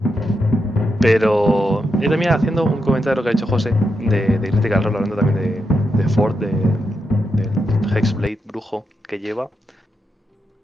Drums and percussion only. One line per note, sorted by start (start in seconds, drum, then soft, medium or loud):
0.05 taiko high medium
0.17 taiko low-mid loud
0.17 taiko high soft
0.29 taiko high medium
0.40 taiko low-mid medium
0.40 taiko high soft
0.52 taiko low-mid medium
0.52 taiko high medium
0.64 taiko low-mid medium
0.64 taiko high soft
0.76 taiko low-mid loud
0.76 taiko high medium
1.00 taiko low-mid medium
1.00 taiko high medium
1.12 taiko high soft
1.25 taiko high medium
1.37 taiko high soft
1.47 taiko mid medium
1.47 taiko high medium
1.60 taiko high soft
1.71 taiko mid medium
1.71 taiko high medium
1.83 taiko mid medium
1.83 taiko high soft
1.94 taiko high medium
2.06 taiko mid loud
2.06 taiko high soft
2.17 taiko high medium
2.30 taiko mid loud
2.30 taiko high soft
2.42 taiko mid medium
2.42 taiko high medium
2.54 taiko mid medium
2.54 taiko high soft
2.66 taiko mid loud
2.66 taiko high medium
2.88 taiko mid loud
2.88 taiko high medium
3.00 taiko high soft
3.12 taiko high soft
3.23 taiko high soft
3.34 taiko high medium
3.47 taiko low-mid loud
3.47 taiko high soft
3.58 taiko high medium
3.70 taiko low-mid loud
3.70 taiko high soft
3.81 taiko high medium
3.94 taiko high soft
4.06 taiko low-mid loud
4.06 taiko high medium
4.18 taiko high soft
4.29 taiko low-mid medium
4.29 taiko high medium
4.40 taiko high soft
4.52 taiko low-mid loud
4.52 taiko high medium
4.76 taiko low-mid loud
4.76 taiko high medium
4.87 taiko high soft
5.00 taiko high medium
5.10 taiko high soft
5.22 taiko low-mid medium
5.22 taiko mid medium
5.22 taiko high medium
5.33 taiko high soft
5.45 taiko high soft
5.58 taiko high soft
5.70 taiko low-mid loud
5.70 taiko mid loud
5.70 taiko high medium
5.82 taiko high soft
5.93 taiko low-mid medium
5.93 taiko mid medium
5.93 taiko high medium
6.05 taiko low-mid medium
6.05 taiko mid medium
6.05 taiko high soft
6.17 taiko low-mid medium
6.17 taiko mid loud
6.17 taiko high medium
6.30 taiko high soft
6.41 taiko high soft
6.52 taiko low-mid medium
6.52 taiko mid medium
6.52 taiko high soft
6.63 taiko low-mid medium
6.63 taiko mid medium
6.63 taiko high medium
6.77 taiko high soft
6.88 taiko high soft
6.99 taiko high soft
7.10 taiko low-mid medium
7.10 taiko high medium
7.23 taiko high soft
7.34 taiko low-mid medium
7.34 taiko high soft
7.45 taiko low-mid medium
7.45 taiko high soft
7.57 taiko high medium
7.68 taiko low-mid loud
7.68 taiko high soft
7.81 taiko high medium
7.91 taiko low-mid loud
7.91 taiko high soft
8.03 taiko low-mid medium
8.03 taiko high medium
8.14 taiko low-mid medium
8.14 taiko high soft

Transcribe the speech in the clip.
Pero yo también haciendo un comentario de lo que ha dicho José de, de Critical Role, hablando también de, de Ford, de- del Hexblade brujo que lleva.